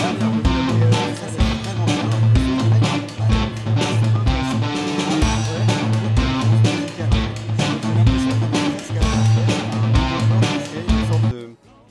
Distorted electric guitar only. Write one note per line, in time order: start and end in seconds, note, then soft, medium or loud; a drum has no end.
0.10 0.20 A2 medium
0.21 0.32 A2 medium
0.33 0.45 A2 medium
0.45 0.68 C3 medium
0.45 0.69 C4 loud
0.69 0.80 A2 medium
0.81 0.92 A2 medium
0.92 1.04 D3 medium
0.92 1.05 D4 loud
1.05 muted distorted electric guitar stroke medium
1.28 1.37 A2 medium
1.38 1.50 A2 loud
1.38 1.51 A3 loud
1.51 1.71 A2 medium
1.76 1.86 A2 medium
1.87 1.99 D3 medium
1.87 2.00 D4 loud
2.00 2.11 A2 medium
2.12 2.22 A2 medium
2.23 2.35 A2 medium
2.35 2.59 C3 loud
2.35 2.60 C4 loud
2.59 2.71 A2 medium
2.72 2.82 A2 medium
2.82 2.94 D3 loud
2.82 2.95 D4 loud
2.95 muted distorted electric guitar stroke medium
3.18 3.28 A2 medium
3.29 3.41 A2 medium
3.29 3.43 A3 medium
3.42 3.62 A2 medium
3.66 3.76 A2 medium
3.76 3.89 D3 loud
3.76 3.90 D4 loud
3.90 4.01 A2 medium
4.02 4.14 A2 medium
4.15 4.26 A2 medium
4.26 4.50 C3 loud
4.26 4.51 C4 loud
4.51 4.61 A2 medium
4.62 5.08 D3 medium
4.62 5.10 D4 loud
5.08 5.21 D#3 medium
5.08 5.22 D#4 medium
5.22 5.33 A2 medium
5.22 5.34 A3 loud
5.35 5.53 A2 medium
5.57 5.68 A2 medium
5.68 5.80 D3 loud
5.68 5.81 D4 loud
5.81 5.92 A2 medium
5.93 6.03 A2 medium
6.04 6.16 A2 medium
6.17 6.40 C3 medium
6.17 6.41 C4 loud
6.41 6.51 A2 medium
6.52 6.64 A2 medium
6.65 6.75 D3 medium
6.65 6.77 D4 loud
6.76 muted distorted electric guitar stroke medium
7.00 7.10 A2 medium
7.12 7.22 A2 medium
7.12 7.24 A3 loud
7.24 7.43 A2 medium
7.49 7.59 A2 medium
7.59 7.70 D3 loud
7.59 7.71 D4 loud
7.71 7.82 A2 medium
7.83 7.94 A2 medium
7.95 8.06 A2 medium
8.06 8.29 C3 loud
8.06 8.30 C4 loud
8.30 8.41 A2 medium
8.42 8.53 A2 medium
8.53 8.65 D3 medium
8.53 8.66 D4 loud
8.67 muted distorted electric guitar stroke medium
8.90 9.00 A2 medium
9.01 9.12 A2 medium
9.01 9.13 A3 loud
9.13 9.32 A2 medium
9.36 9.47 A2 medium
9.47 9.59 D3 loud
9.47 9.60 D4 loud
9.60 9.71 A2 medium
9.72 9.82 A2 medium
9.83 9.93 A2 medium
9.94 10.18 C3 medium
9.94 10.18 C4 loud
10.18 10.29 A2 medium
10.31 10.41 A2 medium
10.42 10.53 D3 loud
10.42 10.54 D4 loud
10.54 muted distorted electric guitar stroke medium
10.76 10.87 A2 medium
10.88 10.99 A2 loud
10.88 11.01 A3 loud
11.01 11.20 A2 medium
11.23 11.31 A2 medium